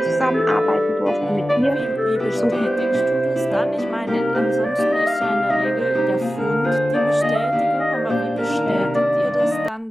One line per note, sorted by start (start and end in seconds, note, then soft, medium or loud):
0.00 0.15 C4 medium
0.00 0.15 G4 medium
0.00 0.15 B4 medium
0.00 0.31 C5 medium
0.05 0.60 E3 medium
0.20 0.44 C4 medium
0.20 0.44 G4 medium
0.20 0.44 B4 medium
0.34 1.16 A4 medium
0.48 1.01 D4 medium
0.48 1.01 F4 medium
0.48 1.01 B4 medium
0.64 1.18 G3 medium
1.06 1.44 D4 medium
1.06 1.44 F4 medium
1.06 1.45 B4 medium
1.21 1.75 D3 medium
1.49 1.73 D4 medium
1.49 1.74 F4 medium
1.49 1.74 B4 medium
1.49 1.56 D5 loud
1.62 1.94 C5 loud
1.78 2.33 C3 medium
1.78 2.05 B3 medium
1.78 2.05 E4 medium
1.78 2.05 G4 medium
1.97 2.17 A4 medium
2.16 2.44 B3 medium
2.16 2.66 B4 loud
2.20 2.44 E4 medium
2.20 2.45 G4 medium
2.35 2.90 G2 medium
2.51 2.74 B3 medium
2.51 2.75 E4 medium
2.51 2.75 G4 medium
2.64 3.79 C5 loud
2.77 2.88 B3 medium
2.77 2.88 E4 medium
2.77 2.88 G4 medium
2.93 3.47 C3 medium
2.93 3.32 E4 medium
2.93 3.32 G4 medium
3.36 3.74 E4 medium
3.36 3.74 G4 medium
3.50 4.05 G2 medium
3.78 3.95 B3 medium
3.78 3.95 E4 medium
3.78 3.95 G4 medium
4.07 4.61 C3 medium
4.07 4.31 A#3 medium
4.07 4.31 D#4 medium
4.07 4.31 G4 medium
4.07 4.36 A#4 medium
4.35 4.62 A#3 soft
4.35 4.62 D#4 soft
4.35 4.63 G4 medium
4.35 4.66 C5 medium
4.64 5.19 G2 medium
4.64 4.94 D5 medium
4.78 5.17 A#3 medium
4.78 5.17 D#4 medium
4.78 5.17 G4 medium
4.93 5.08 D#5 medium
5.07 5.52 F5 loud
5.21 5.76 C3 medium
5.21 5.38 G#3 medium
5.21 5.38 D#4 medium
5.21 5.39 G4 medium
5.50 5.77 G#3 medium
5.50 5.77 D#4 medium
5.50 5.77 G4 medium
5.50 5.64 D#5 medium
5.64 5.78 C5 medium
5.79 6.33 C3 medium
5.79 6.20 C5 medium
5.95 6.18 G#3 medium
5.95 6.18 D#4 medium
5.95 6.19 G4 medium
6.21 6.60 A#3 medium
6.21 6.60 F4 medium
6.21 6.60 G#4 medium
6.36 6.92 D3 medium
6.36 6.67 A#4 medium
6.64 6.82 A#3 medium
6.64 6.82 F4 medium
6.64 6.82 G#4 medium
6.64 6.96 C5 medium
6.94 7.48 D3 medium
6.94 7.11 A#3 medium
6.94 7.11 F4 soft
6.94 7.11 G#4 medium
6.94 7.23 D5 medium
7.21 7.39 A#3 medium
7.21 7.39 F4 medium
7.21 7.39 G#4 medium
7.21 7.37 D#5 loud
7.35 7.79 F5 loud
7.52 8.06 D#3 medium
7.52 8.04 A#3 medium
7.52 8.04 D4 medium
7.52 8.05 G4 medium
7.80 7.96 D#5 medium
7.94 8.09 C5 medium
8.09 8.63 A#2 medium
8.09 8.33 A#3 medium
8.09 8.33 D4 medium
8.09 8.33 G4 medium
8.09 8.22 C5 medium
8.36 8.47 A#3 medium
8.36 8.47 D4 medium
8.36 8.47 G4 medium
8.36 8.91 A#4 medium
8.49 8.89 D#3 medium
8.49 8.89 A#3 medium
8.49 8.90 D4 medium
8.65 9.20 C3 medium
8.94 9.33 D#3 soft
8.94 9.33 A#3 medium
8.94 9.33 D4 medium
8.94 9.53 D5 medium
9.24 9.68 G2 medium
9.39 9.68 D#3 medium
9.39 9.68 A#3 medium
9.39 9.68 D4 medium
9.52 9.68 D#5 loud